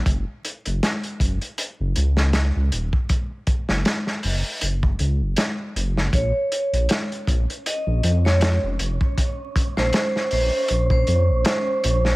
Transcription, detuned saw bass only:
X:1
M:4/4
L:1/16
Q:"Swing 16ths" 1/4=79
K:Bbm
V:1 name="Detuned saw bass" clef=bass
G,,, z2 G,,, z2 G,,, z2 G,,, D,,3 D,, E,,, z | z3 G,,, z2 G,,, z G,,,2 D,, G,,, z2 G,,,2 | B,,, z2 B,,, z2 B,,, z2 B,,, F,,3 F,,, F,,, z | z3 B,,, z2 B,,, z B,,,2 F,, B,,, z2 B,,,2 |]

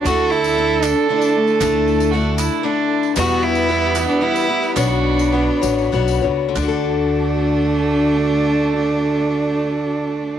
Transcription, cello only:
X:1
M:3/4
L:1/16
Q:1/4=108
K:D
V:1 name="Cello"
F2 E4 D2 D2 A,2- | A,8 z4 | F2 E4- E D E4 | D8- D2 z2 |
D12- | D12 |]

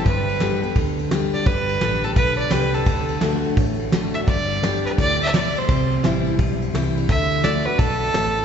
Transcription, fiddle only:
X:1
M:4/4
L:1/8
Q:"Swing" 1/4=171
K:G
V:1 name="Fiddle"
B4 z3 d | B3 A B d B A- | A2 z4 z e | d3 B d e d c- |
c2 z6 | e2 d B A4 |]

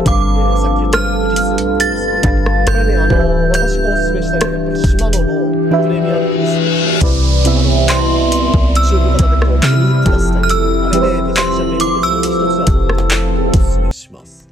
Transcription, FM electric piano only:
X:1
M:4/4
L:1/8
Q:1/4=69
K:C
V:1 name="FM electric piano"
[G,DABf]3 z2 [G,DABf]2 [E,DGBde]- | [E,DGBde]2 z3 [E,D^FGBe]2 z | [C,CEBd] [C,B,CEe]3 z3 [F,CEGA]- | [F,CEGA] [F,CEGBc]3 z4 |]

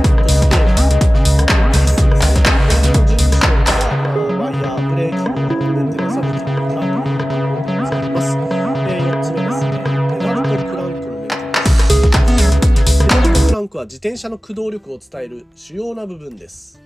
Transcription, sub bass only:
X:1
M:4/4
L:1/8
Q:"Swing 16ths" 1/4=124
K:C#m
V:1 name="Sub bass" clef=bass
z C,, z C,, z C,, z C,, | z C,, z C,, z C,, z G,,, | z8 | z8 |
z8 | z8 | z C,, z C,, z C,, z C,, |]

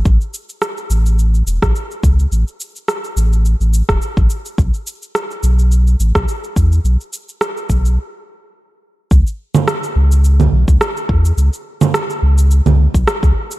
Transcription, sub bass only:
X:1
M:4/4
L:1/16
Q:"Swing 16ths" 1/4=106
K:C#m
V:1 name="Sub bass" clef=bass
A,,, z4 z A,,,4 E,,, A,,, z2 C,,2 | A,,, z4 z A,,,3 A,,,2 E,,, z A,,, z2 | B,,, z4 z B,,,4 A,,, B,,, z2 E,,2 | B,,, z4 z B,,,2 z8 |
C,, z4 z C,,4 B,,, C,, z2 E,,2 | C,, z4 z C,,3 C,,2 B,,, z C,, z2 |]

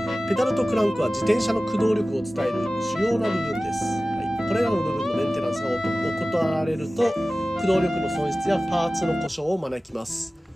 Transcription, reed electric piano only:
X:1
M:4/4
L:1/16
Q:"Swing 16ths" 1/4=104
K:Am
V:1 name="Reed electric piano"
[A,,G,B,CE]3 [A,,G,B,CE]4- [A,,G,B,CE] [A,,G,A,CE]4 [A,,G,B,CE]4- | [A,,G,B,CE] [A,,G,B,CE]4 [A,,G,B,CE]4- [A,,G,B,CE] [A,,G,B,CE]4 [A,,G,B,CE]2- | [A,,G,B,CE]3 [A,,G,B,CE]4- [A,,G,B,CE] [A,,G,B,CE]4 [A,,G,B,CE]4 | z [D,,F,A,CE]4 [D,,F,A,CE]4- [D,,F,A,CE] [D,,F,A,CE]4 [D,,F,A,CE]2 |]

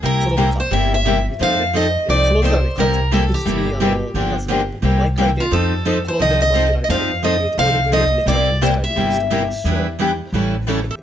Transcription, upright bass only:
X:1
M:4/4
L:1/8
Q:"Swing" 1/4=175
K:Cmix
V:1 name="Upright bass" clef=bass
C,,4 G,,,4 | F,,4 C,,4 | C,,4 G,,,4 | G,,,4 C,,4 |
F,,4 C,,4 | F,,4 C,,4 | C,,4 G,,,4 | E,,4 A,,,4 |]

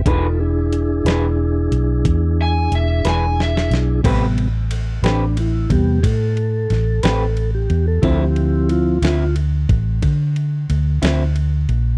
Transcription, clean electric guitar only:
X:1
M:12/8
L:1/8
Q:3/8=60
K:Am
V:1 name="Clean electric guitar"
[E,D^GB] z2 [E,DGB] z4 z [E,DGB] z2 | [A,CGB] z2 [A,CGB] z4 z [A,CGB] z2 | [D,F,CE] z2 [D,F,CE] z4 z [D,F,CE] z2 |]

